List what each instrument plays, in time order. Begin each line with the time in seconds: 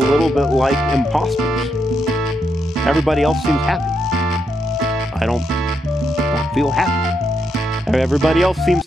Already playing: clarinet D5
0.01 fingered electric bass A1, transistor combo organ F4 A4 D5, soft synth lead A4, cowbell, high conga, short guiro
0.19 high conga, short guiro
0.35 fingered electric bass D2, soft synth lead F5, high conga, long guiro
0.51 soft synth lead G5
0.69 fingered electric bass D2, transistor combo organ F4 A4 D5, soft synth lead F5, high conga, short guiro
0.86 soft synth lead F5, short guiro
1.04 fingered electric bass A1, soft synth lead C#5, high conga, long guiro
1.20 soft synth lead A4
1.38 fingered electric bass A#1, transistor combo organ F4 A4 D5, high conga, short guiro
1.56 soft synth lead A#4, high conga, short guiro
1.73 fingered electric bass A1, soft synth lead A4, high conga, long guiro
1.91 high conga
2.07 fingered electric bass A1, transistor combo organ E4 A4 C#5, high conga, short guiro
2.25 short guiro
2.42 fingered electric bass E2, high conga, long guiro
2.75 fingered electric bass C#2, transistor combo organ E4 A4 C#5, high conga, short guiro
2.94 short guiro
3.10 fingered electric bass D2, soft synth lead F5, high conga, long guiro
3.28 soft synth lead G5, high conga
3.44 fingered electric bass D2, transistor combo organ F4 A4 D5, soft synth lead F5, high conga, short guiro
3.60 soft synth lead F5, short guiro
3.78 fingered electric bass A1, soft synth lead G5, high conga, long guiro
3.96 soft synth lead A5
4.12 fingered electric bass F2, transistor combo organ F4 A4 D5, high conga, short guiro
4.30 soft synth lead A5, short guiro
4.46 fingered electric bass A1, soft synth lead E5, high conga, long guiro
4.79 fingered electric bass A1, transistor combo organ E4 A4 C#5, high conga, short guiro
5.00 short guiro
5.15 fingered electric bass E2, high conga, long guiro
5.49 fingered electric bass C#2, transistor combo organ E4 A4 C#5, high conga, short guiro
5.67 short guiro
5.83 fingered electric bass D2, soft synth lead D5, high conga, long guiro
6.02 soft synth lead D5, high conga
6.17 fingered electric bass D2, transistor combo organ F4 A4 D5, high conga, short guiro
6.36 soft synth lead A#5, short guiro
6.52 fingered electric bass A1, soft synth lead A5, high conga, long guiro
6.71 soft synth lead A5
6.85 fingered electric bass F2, transistor combo organ F4 A4 F5, high conga, short guiro
7.03 soft synth lead F5, short guiro
7.20 fingered electric bass A1, soft synth lead E5, high conga, long guiro
7.54 fingered electric bass A1, transistor combo organ E4 A4 C#5, high conga, short guiro
7.72 short guiro
7.88 fingered electric bass E2, high conga, long guiro
8.21 fingered electric bass C#2, transistor combo organ E4 A4 C#5, high conga, short guiro
8.39 short guiro
8.56 fingered electric bass D2, soft synth lead F5, high conga, long guiro
8.74 soft synth lead G5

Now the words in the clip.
little bit like imposters. Everybody else seems happy. I don't, don't feel happy. Everybody else seems